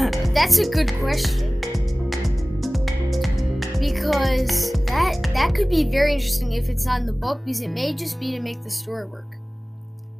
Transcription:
0.13 0.46 F1 loud
0.13 0.24 C5 medium
0.13 finger snap medium
0.13 shaker medium
0.24 0.36 F4 medium
0.24 kick loud
0.24 shaker medium
0.38 shaker soft
0.49 0.61 F2 medium
0.49 0.61 F4 medium
0.63 0.73 A#4 medium
0.63 shaker medium
0.75 kick loud
0.75 shaker medium
0.88 1.21 F1 medium
0.88 0.99 F4 medium
0.88 finger snap medium
0.88 shaker soft
1.00 1.07 G#4 medium
1.13 shaker medium
1.25 1.59 F1 loud
1.25 1.37 F4 medium
1.25 finger snap medium
1.25 kick loud
1.25 shaker medium
1.38 1.48 F4 medium
1.38 shaker soft
1.63 1.73 A#4 medium
1.63 finger snap medium
1.63 shaker medium
1.75 2.09 C2 medium
1.75 1.87 F4 medium
1.75 kick loud
1.75 shaker medium
1.88 shaker soft
1.99 2.12 F4 medium
2.12 2.47 C2 medium
2.12 finger snap medium
2.12 shaker medium
2.24 2.37 F4 medium
2.24 kick loud
2.24 shaker medium
2.38 2.48 D#4 medium
2.38 shaker soft
2.50 2.61 G1 medium
2.63 2.73 C4 medium
2.63 shaker medium
2.74 2.87 C5 medium
2.74 kick loud
2.74 shaker medium
2.88 3.21 C2 medium
2.88 finger snap medium
2.88 shaker soft
3.00 3.12 F4 loud
3.13 3.23 C5 medium
3.13 shaker medium
3.24 3.59 C2 medium
3.24 finger snap medium
3.24 kick loud
3.24 shaker medium
3.38 3.48 D#4 medium
3.38 shaker soft
3.50 3.62 G4 medium
3.62 finger snap medium
3.62 shaker medium
3.75 4.09 C2 medium
3.75 3.87 C5 medium
3.75 kick loud
3.75 shaker medium
3.88 3.98 F4 medium
3.88 shaker soft
4.13 4.46 C2 medium
4.13 4.24 C5 medium
4.13 finger snap medium
4.13 shaker medium
4.24 4.36 F4 medium
4.24 kick loud
4.24 shaker medium
4.38 shaker soft
4.49 4.61 G1 medium
4.49 4.61 F4 medium
4.49 finger snap medium
4.63 4.73 A#4 medium
4.63 shaker medium
4.75 kick loud
4.75 shaker medium
4.88 5.21 C2 medium
4.88 4.98 F4 medium
4.88 finger snap medium
4.88 shaker soft
4.99 5.12 F4 medium
4.99 kick medium
5.13 5.19 F5 medium
5.13 shaker medium
5.24 5.49 C2 medium
5.24 5.36 C5 medium
5.24 finger snap medium
5.24 kick loud
5.24 shaker medium
5.38 5.48 A#4 medium
5.38 shaker soft
5.49 7.21 F1 medium
5.49 5.96 F4 medium
5.49 kick loud

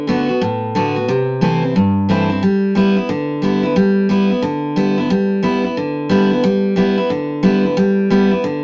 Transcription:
0.07 0.28 D3 medium
0.07 0.28 A3 medium
0.07 0.28 B3 medium
0.07 0.28 F#4 loud
0.29 0.41 B3 soft
0.29 0.40 F#4 medium
0.41 1.06 A2 medium
0.75 0.95 D3 medium
0.75 0.96 A3 medium
0.75 0.96 B3 medium
0.75 0.95 F#4 loud
0.96 1.08 B3 medium
0.96 1.07 F#4 medium
1.08 1.73 C3 loud
1.41 1.62 E3 medium
1.41 1.62 A3 medium
1.41 1.62 C4 medium
1.41 1.62 E4 medium
1.63 1.75 C4 soft
1.63 1.74 E4 medium
1.76 2.40 G2 medium
2.09 2.29 E3 medium
2.09 2.29 A3 medium
2.09 2.30 C4 medium
2.09 2.29 E4 loud
2.30 2.42 C4 medium
2.30 2.41 E4 medium
2.43 2.74 G3 medium
2.75 2.96 G3 medium
2.75 2.96 B3 medium
2.75 2.95 E4 loud
2.96 3.09 B3 medium
2.96 3.08 E4 medium
3.09 3.73 D3 medium
3.42 3.63 G3 medium
3.42 3.63 B3 medium
3.42 3.62 E4 medium
3.63 3.76 B3 medium
3.63 3.75 E4 medium
3.76 4.08 G3 medium
4.09 4.30 G3 medium
4.09 4.30 B3 medium
4.09 4.29 E4 medium
4.30 4.43 B3 soft
4.30 4.42 E4 medium
4.42 5.07 D3 medium
4.76 4.97 G3 medium
4.76 4.97 B3 medium
4.76 4.96 E4 loud
4.98 5.10 B3 medium
4.98 5.09 E4 medium
5.10 5.41 G3 medium
5.43 5.63 G3 medium
5.43 5.64 B3 medium
5.43 5.63 E4 medium
5.64 5.77 B3 soft
5.64 5.76 E4 medium
5.77 6.41 D3 medium
6.09 6.30 G3 medium
6.09 6.31 B3 loud
6.09 6.30 E4 loud
6.31 6.44 B3 medium
6.31 6.43 E4 medium
6.44 6.75 G3 loud
6.76 6.97 G3 medium
6.76 6.97 B3 loud
6.76 6.96 E4 loud
6.97 7.10 B3 soft
6.97 7.09 E4 medium
7.10 7.75 D3 medium
7.43 7.64 G3 loud
7.43 7.64 B3 medium
7.43 7.63 E4 medium
7.64 7.77 B3 soft
7.64 7.76 E4 medium
7.77 8.09 G3 loud
8.10 8.31 G3 medium
8.10 8.31 B3 medium
8.10 8.30 E4 loud
8.31 8.44 B3 medium
8.31 8.43 E4 medium
8.44 8.63 D3 medium

